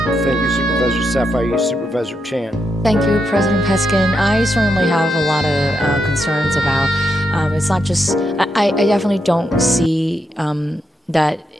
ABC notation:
X:1
M:4/4
L:1/16
Q:"Swing 16ths" 1/4=73
K:Ab
V:1 name="Muted trumpet"
d8 z6 _G2 | A4 c4 c4 =B2 _B2- | B6 z8 z2 |]
V:2 name="Upright piano"
[B,DEAd]3 [B,DEAd]3 z [B,DEAe]4- [B,DEAe] z2 [=A,^C=E^G^c]2 | [A,CEcg]6 z [A,CEGB]4- [A,CEGB] [^G,=D=E^F=B]3 z | z6 z [G,DEFB]3 [G,DEFAB]3 z [^A,,^C^D^E^A=B]2 |]
V:3 name="Fingered electric bass" clef=bass
B,,,6- B,,, z4 z =A,,,4 | A,,,6- A,,, z3 G,,,2 =E,,, ^G,,, z ^F,,, | G,,,6- G,,, z6 z =B,,,2 |]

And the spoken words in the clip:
Thank you, Supervisor Safai. Supervisor Chan. Thank you, President Peskin. I certainly have a lot of uh, concerns about. Um, it's not just. I, I definitely don't see um, that